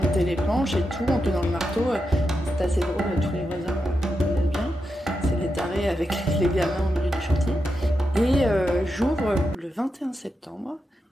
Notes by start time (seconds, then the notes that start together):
0.03 bombo low, cowbell, djembe slap, high conga, djembe tone, djembe bass, low conga
0.22 high conga
0.37 bombo rim, cowbell, djembe tone
0.56 djembe slap, high conga
0.72 cowbell, djembe slap, djembe tone, high conga, djembe bass
0.91 bombo rim, djembe slap
1.07 bombo rim, bombo low, cowbell, djembe tone, low conga
1.26 cowbell, djembe tone, high conga
1.43 djembe slap, djembe bass
1.60 bombo rim, cowbell, djembe slap, high conga
1.78 bombo rim, djembe tone
1.95 bombo rim, cowbell
2.12 bombo low, cowbell, djembe bass, low conga
2.29 djembe slap, djembe tone
2.46 cowbell, djembe slap, djembe tone, high conga
2.64 djembe bass
2.82 cowbell, djembe slap
2.99 bombo rim, djembe slap, djembe tone, high conga
3.16 bombo low, cowbell, djembe bass, low conga
3.34 bombo rim, cowbell, high conga
3.51 djembe slap
3.68 cowbell, djembe tone, high conga
3.86 bombo rim, djembe bass
4.02 cowbell, djembe slap, high conga
4.20 bombo low, cowbell, djembe tone, djembe bass, low conga
4.37 djembe tone, djembe bass
4.54 cowbell, djembe slap, high conga
4.90 cowbell
5.07 bombo rim, djembe slap, djembe tone, high conga
5.24 bombo low, cowbell, djembe tone, djembe bass, low conga
5.41 bombo rim, cowbell, high conga
5.57 djembe slap
5.75 cowbell, djembe tone, high conga
5.93 bombo rim
6.10 bombo rim, cowbell, djembe slap, high conga
6.27 bombo low, cowbell, low conga, djembe bass
6.44 djembe tone
6.62 cowbell, djembe slap, high conga
6.79 djembe bass
6.96 cowbell, djembe tone
7.12 bombo rim, djembe slap, djembe tone
7.29 bombo low, cowbell, djembe bass, low conga
7.46 bombo rim, cowbell, djembe tone, high conga
7.65 djembe slap
7.82 cowbell, high conga, djembe tone, djembe bass
7.99 bombo rim, djembe tone
8.16 bombo rim, djembe slap, high conga
8.33 bombo rim, bombo low, cowbell, djembe slap, djembe tone, djembe bass, low conga
8.51 djembe slap, djembe tone
8.67 cowbell, djembe slap, djembe tone
8.85 high conga
9.02 bombo rim, cowbell, djembe tone
9.18 bombo rim, djembe slap, djembe tone, high conga
9.35 bombo rim, bombo low, cowbell, high conga, djembe tone, djembe bass, low conga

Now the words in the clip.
monter les planches et tout, en tenant le marteau. Euh, c'est assez drôle. Tous les voisins euh, nous connaissent bien. C'est les tarés avec les gamins au milieu du chantier. Et j'ouvre le 21 septembre